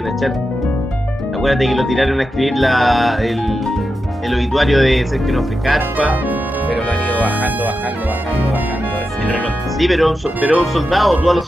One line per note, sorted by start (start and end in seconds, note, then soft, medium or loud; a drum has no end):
0.05 0.33 G#1 medium
0.05 0.59 F#3 soft
0.05 0.59 A#3 soft
0.05 0.60 B3 medium
0.05 0.22 A#5 medium
0.21 0.33 F#5 medium
0.30 0.61 B1 loud
0.30 0.33 D5 medium
0.35 0.51 D#5 medium
0.51 0.89 F3 medium
0.51 0.89 C#4 medium
0.51 0.89 D4 medium
0.51 0.62 B4 medium
0.51 0.89 B4 loud
0.62 0.71 C#2 medium
0.62 0.82 D3 medium
0.62 0.82 F3 medium
0.62 0.83 B3 medium
0.62 0.90 C#5 medium
0.71 0.80 B1 medium
0.81 0.90 G#1 medium
0.91 1.18 G#1 medium
0.91 1.07 F5 medium
1.08 1.19 D5 medium
1.19 1.28 A#1 medium
1.19 1.73 D#3 soft
1.19 1.75 G#3 soft
1.19 1.75 A#3 medium
1.19 1.37 D#5 medium
1.28 1.38 F#1 medium
1.37 1.47 D#1 medium
1.37 1.48 F5 medium
1.48 1.75 C2 loud
1.48 1.65 F#5 medium
1.64 1.72 F#3 loud
1.64 1.72 A#3 medium
1.64 1.72 D#4 loud
1.64 1.73 G#4 loud
1.64 1.77 G#5 medium
1.75 2.04 C#2 medium
1.75 1.91 D#3 soft
1.75 1.91 G#3 soft
1.75 1.92 A#3 medium
1.75 1.93 A#5 loud
1.95 2.02 F#5 medium
2.04 2.20 D#2 medium
2.22 muted upright bass stroke soft
2.33 2.60 F2 medium
2.33 2.76 D#3 soft
2.33 2.77 A3 soft
2.33 2.77 C#4 medium
2.33 2.51 F5 medium
2.51 2.77 G#5 medium
2.60 2.89 F#2 loud
2.78 2.86 F3 loud
2.78 2.86 C#4 medium
2.78 2.86 D#4 medium
2.78 2.86 A4 loud
2.78 2.91 A5 loud
2.90 3.17 G#2 medium
2.90 3.06 D#3 soft
2.90 3.06 A3 soft
2.90 3.06 C#4 medium
3.18 3.46 A2 loud
3.22 3.37 F5 medium
3.38 3.63 G#5 medium
3.47 3.63 A#2 loud
3.47 3.68 C#3 soft
3.47 3.69 G#3 soft
3.47 3.69 C4 medium
3.64 3.76 A#5 loud
3.64 muted upright bass stroke soft
3.76 4.03 G#2 loud
3.76 4.03 G#3 medium
3.76 4.02 C4 medium
3.76 4.02 C#4 medium
3.76 4.03 A#4 loud
4.03 4.32 F2 loud
4.03 4.46 G#3 medium
4.03 4.46 C4 medium
4.03 4.46 C#4 medium
4.03 4.46 D#4 loud
4.07 4.22 F5 medium
4.23 4.49 G#5 medium
4.32 4.60 C#2 loud
4.51 4.58 A#5 medium
4.60 4.89 C2 medium
4.60 4.82 D#3 medium
4.60 4.83 F#3 soft
4.60 4.83 A#3 medium
4.90 5.18 A#1 loud
4.90 5.18 F#3 medium
4.90 5.18 C4 medium
4.90 5.18 D#4 medium
4.90 5.18 A#4 medium
5.18 5.46 F1 medium
5.18 5.39 D#3 medium
5.18 5.61 F3 loud
5.18 5.39 A3 medium
5.18 5.39 C#4 medium
5.18 5.61 C#4 loud
5.18 5.61 D#4 loud
5.18 5.61 F4 loud
5.47 5.74 G#1 loud
5.65 5.76 A3 medium
5.65 5.74 C#4 medium
5.65 5.76 D#4 medium
5.65 5.75 F4 medium
5.65 5.76 A4 medium
5.65 5.76 C#5 medium
5.65 5.76 F5 medium
5.75 6.03 A#1 medium
5.75 5.92 G#3 medium
5.75 5.91 C#4 medium
5.75 5.93 C#4 loud
5.75 5.92 F4 medium
5.75 5.93 C5 medium
5.75 5.93 F5 loud
5.79 5.93 G#4 medium
5.93 6.20 F3 medium
5.93 6.19 G#3 medium
5.93 6.20 C#4 medium
5.93 6.19 D#4 medium
5.93 6.21 G#4 medium
5.93 6.20 C5 medium
5.93 6.21 D#5 loud
6.04 6.20 C2 loud
6.21 6.50 F3 medium
6.21 6.31 G#3 medium
6.21 6.50 G#3 medium
6.21 6.51 G#3 medium
6.21 6.32 A#3 medium
6.21 6.32 C4 medium
6.21 6.51 C4 medium
6.21 6.32 C#4 medium
6.21 6.49 C#4 medium
6.21 6.32 F4 medium
6.21 6.51 F4 medium
6.21 6.51 C#5 loud
6.21 muted upright bass stroke soft
6.32 6.60 C#2 medium
6.50 6.77 F3 medium
6.50 6.77 G#3 medium
6.50 6.78 G#3 medium
6.50 6.78 C4 medium
6.50 6.77 C#4 medium
6.50 6.77 F4 medium
6.50 6.78 C#5 loud
6.61 6.70 D#2 medium
6.70 6.80 C#2 medium
6.79 6.89 A#1 medium
6.79 7.47 B2 loud
6.79 7.48 D#3 loud
6.79 7.93 G#3 loud
6.79 7.48 F4 medium
6.79 7.48 B4 loud
6.79 7.47 D#5 loud
6.79 7.93 G#5 loud
6.90 7.18 F2 medium
7.18 7.47 G#2 loud
7.18 7.47 F3 medium
7.18 7.47 G#3 medium
7.18 7.48 B3 medium
7.18 7.48 D#4 medium
7.18 7.48 G#4 medium
7.47 7.57 A#2 loud
7.57 7.65 G#2 medium
7.66 7.75 F#2 medium
7.76 8.03 F#2 loud
7.93 8.05 C#4 medium
7.93 8.04 E4 medium
7.93 8.05 F#4 medium
7.93 8.04 A#4 medium
7.93 8.05 E5 medium
8.04 8.31 D#2 medium
8.04 8.21 A#3 medium
8.04 8.21 C#4 medium
8.04 8.22 C#4 loud
8.04 8.21 F4 medium
8.04 8.22 F#4 medium
8.04 8.22 A#4 medium
8.04 8.22 F5 loud
8.22 8.48 F#3 medium
8.22 8.48 A#3 medium
8.22 8.49 C#4 medium
8.22 8.48 D#4 medium
8.22 8.49 F#4 medium
8.22 8.48 A#4 medium
8.22 8.49 D#5 medium
8.31 8.59 C2 loud
8.31 8.74 F#3 medium
8.31 8.75 A#3 medium
8.31 8.75 C#4 medium
8.31 8.75 F4 medium
8.31 8.75 G#4 medium
8.50 8.76 A#3 medium
8.50 8.77 C#4 medium
8.50 8.76 F4 medium
8.50 8.78 F#4 loud
8.50 8.77 A#4 medium
8.50 8.78 F5 loud
8.60 8.88 A#1 medium
8.80 9.08 A#2 medium
8.80 9.08 C#3 medium
8.80 9.07 G#3 medium
8.80 9.08 F#4 medium
8.80 9.09 C#5 loud
8.80 9.09 F5 loud
8.80 9.07 G#5 loud
8.90 9.17 F#1 loud
9.08 9.90 B2 medium
9.08 9.72 D#3 medium
9.08 9.90 G#3 medium
9.08 9.73 F#4 medium
9.08 9.91 B4 medium
9.08 9.73 D#5 medium
9.08 9.91 G#5 loud
9.18 9.34 G#1 loud
9.18 9.33 F#3 medium
9.18 9.34 A#3 medium
9.18 9.34 B3 medium
9.18 9.34 D#4 medium
9.18 9.34 G#4 medium
9.35 muted upright bass stroke soft
9.47 9.74 A#1 loud
9.64 9.75 F3 medium
9.64 9.75 B3 medium
9.64 9.75 C#4 medium
9.64 9.75 D4 medium
9.64 9.75 G#4 medium
9.75 10.03 C#2 medium
10.04 10.19 B1 medium
10.21 10.33 G#3 medium
10.21 10.33 B3 medium
10.21 10.33 D4 medium
10.21 10.32 F4 medium
10.21 10.33 G#4 medium
10.21 10.33 B4 medium
10.21 10.33 F5 medium
10.21 muted upright bass stroke soft
10.33 10.59 A#1 medium
10.33 10.49 C#4 medium
10.33 10.49 F4 medium
10.33 10.49 F#4 medium
10.33 10.49 A#4 medium
10.33 10.49 F5 loud
10.50 10.76 D#3 medium
10.50 10.76 A#3 medium
10.50 10.77 C#4 medium
10.50 10.76 D#4 medium
10.50 10.78 G#4 medium
10.50 10.77 A#4 medium
10.50 10.78 D#5 medium
10.60 10.88 C2 loud
10.78 11.06 D#3 medium
10.78 11.07 A#3 medium
10.78 11.08 A#3 medium
10.78 11.07 C#4 medium
10.78 11.08 D#4 medium
10.78 11.08 G#4 medium
10.78 11.08 C#5 medium
10.88 11.17 C#2 loud
11.07 11.34 D#3 medium
11.07 11.34 A#3 medium
11.07 11.34 C#4 medium
11.07 11.34 D#4 medium
11.07 11.34 G#4 medium
11.07 11.34 C#5 medium
11.17 11.41 D#2 loud
11.34 11.41 C#3 loud
11.34 11.41 D#3 loud
11.34 11.41 F3 medium
11.34 11.41 F#3 loud
11.34 11.41 A3 medium
11.34 11.41 C#4 medium
11.34 11.41 D#4 loud
11.34 11.41 D#4 medium
11.34 11.41 A4 medium
11.34 11.41 C#5 medium
11.34 11.41 G#5 loud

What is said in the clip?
van a echar. Acuérdate que lo tiraron a escribir la, el, el obituario de Sergio Nofrescarpa. Pero lo han ido bajando, bajando, bajando, bajando así. Pero lo- sí, pero un, so- pero un soldado, tú a los